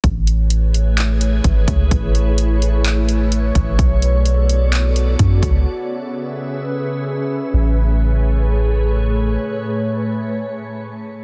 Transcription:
<<
  \new Staff \with { instrumentName = "Ambient pad" } { \time 4/4 \key a \major \tempo 4 = 128 <a e' gis' b' cis''>1~ | <a e' gis' b' cis''>1 | <b fis' a' d''>1 | <cis cis' gis' b' e''>1 |
<a, a gis' b' cis''>1~ | <a, a gis' b' cis''>1 | }
  \new Staff \with { instrumentName = "808-style bass" } { \clef bass \time 4/4 \key a \major a,,2. gis,,8 cis,8 | a,,2.~ a,,8 a,,8 | b,,2. fis,8 cis,8 | r1 |
a,,1 | r1 | }
  \new DrumStaff \with { instrumentName = "Drums" } \drummode { \time 4/4 <hh bd>8 hh8 hh8 hh8 <hc hh>8 hh8 <hh bd>8 <hh bd>8 | <hh bd>8 hh8 hh8 hh8 <hc hh>8 hh8 hh8 <hh bd>8 | <hh bd>8 hh8 hh8 hh8 <hc hh>8 hh8 <hh bd>8 <hh bd>8 | r4 r4 r4 r4 |
r4 r4 r4 r4 | r4 r4 r4 r4 | }
>>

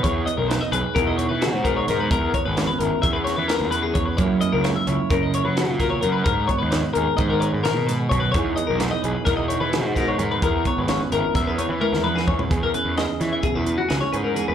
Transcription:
<<
  \new Staff \with { instrumentName = "Clean electric guitar" } { \time 9/8 \key e \lydian \tempo 4. = 87 cis''8 dis''16 ais'16 b'16 dis''16 b'8 ais'16 dis''16 cis''16 b'16 fis'8 ais'16 cis''16 ais'16 b'16 | ais'8 cis''16 b'16 cis''16 b'16 ais'8 e''16 b'16 cis''16 b'16 ais'8 b'16 gis'16 cis''16 b'16 | cis''8 dis''16 ais'16 cis''16 e''16 cis''8 ais'16 dis''16 cis''16 b'16 fis'8 ais'16 cis''16 ais'16 b'16 | ais'8 cis''16 b'16 cis''16 b'16 ais'8 dis''16 ais'16 cis''16 b'16 ais'8 b'16 gis'16 cis''16 b'16 |
cis''8 dis''16 ais'16 b'16 dis''16 b'8 ais'16 dis''16 cis''16 b'16 fis'8 ais'16 cis''16 ais'16 b'16 | ais'8 cis''16 b'16 cis''16 b'16 ais'8 e''16 b'16 cis''16 b'16 ais'8 b'16 gis'16 cis''16 b'16 | gis'16 ais'16 b'8 dis''8 cis''16 e''16 gis'16 b'8 fis'16 gis'16 cis''16 b'16 ais'16 gis'16 b'16 | }
  \new Staff \with { instrumentName = "Clean electric guitar" } { \time 9/8 \key e \lydian << { r8 b8 dis'8 gis'4 dis'8 gis'8 b4 | r8 b8 cis'8 e'4 cis'2 | <fis ais cis' e'>8 ais8 cis'8 e'4 cis'2 | r8 b8 dis'8 gis'4 dis'2 |
<e b dis' gis'>8 b8 dis'8 gis'4 dis'8 gis'8 b4 | r8 b8 cis'8 e'4 b16 cis'16 e'8 b4 | gis'8 cis'8 gis'2 cis'8 gis'8 gis'8 | } \\ { e,2 b,2 e,8 | e,2 e,2 e,8 | fis,2 cis4. e,8 fis,8 | gis,2 dis4 ais,8 gis,8 fis,8 |
e,2 b,2 e,8 | e,2 e,2 e,8 | e,4. e8 b,8 e4. e,8 | } >> }
  \new Staff \with { instrumentName = "Picked electric bass" } { \clef bass \time 9/8 \key e \lydian e,8 r16 b,,8 r16 b,,16 r16 e,8. e8 gis,8. gis,8 | e,8 r16 gis,,8 r16 gis,,16 r16 e,8. e8 e,8. e,8 | fis,8 r16 cis,8 r16 cis,16 r16 fis,8. fis8 ais,8. fis,8 | gis,8 r16 dis,8 r16 dis,16 r16 gis,8. gis,8 b,8. b,8 |
e,8 r16 b,,8 r16 b,,16 r16 e,8. e8 gis,8. gis,8 | e,8 r16 gis,,8 r16 gis,,16 r16 e,8. e8 e,8. e,8 | e,8 r16 e,8 r16 e8 r16 e,8 r16 cis,16 r16 gis,8. e,16 | }
  \new DrumStaff \with { instrumentName = "Drums" } \drummode { \time 9/8 <hh bd>8 hh8 <hh sn>8 hh8 <hh bd>8 hh8 <hh sn>8 <hh bd>8 <hh sn>8 | <hh bd>8 <hh bd>8 <hh sn>8 hh8 <hh bd>8 <hh sn>8 <hh sn>8 hh8 <hh bd>8 | <hh bd>8 hh8 <hh sn>8 hh8 <hh bd>8 hh8 <hh sn>8 <hh bd sn>8 hh8 | <hh bd>8 <hh bd>8 <hh sn>8 hh8 <hh bd>8 hh8 <hh sn>8 <hh sn>8 <hh bd>8 |
<hh bd>8 hh8 <hh sn>8 hh8 <hh bd sn>8 hh8 <hh sn>8 <hh bd sn>8 hh8 | <hh bd>8 <hh bd>8 <hh sn>8 hh8 <hh bd sn>8 hh8 tommh16 sn16 toml16 sn16 bd16 tomfh16 | <hh bd>8 hh8 <hh sn>8 <hh sn>8 <hh bd>8 hh8 <hh sn>8 hh8 hh8 | }
>>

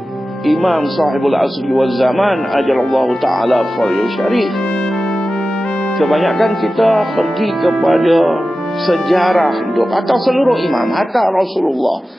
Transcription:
<<
  \new Staff \with { instrumentName = "Trumpet" } { \time 3/4 \key f \major \tempo 4 = 81 c''2 g''4 | f'8 g'8 a'8 a'8 bes'8 g'8 | c''8 a'8 bes'8 c''8 a'4 | e'4 g'4 d''4~ |
d''4. r8 c''4 | }
  \new Staff \with { instrumentName = "Flugelhorn" } { \time 3/4 \key f \major g'4. r8 c''4 | a'4 f'2 | e'4 g'2 | c'8 d'8 e'8 e'8 f'8 d'8 |
g'8 e'8 f'8 g'8 e'4 | }
  \new Staff \with { instrumentName = "Trombone" } { \clef bass \time 3/4 \key f \major g8 a8 g8 f8 g8 a8 | a,4 c4 g4~ | g2 f4 | e8 d8 c8 e8 d8 f8 |
g8 a8 g8 f8 e8 g8 | }
  \new Staff \with { instrumentName = "Tuba" } { \clef bass \time 3/4 \key f \major c4. r8 c4 | r2. | r2. | r2. |
r2. | }
>>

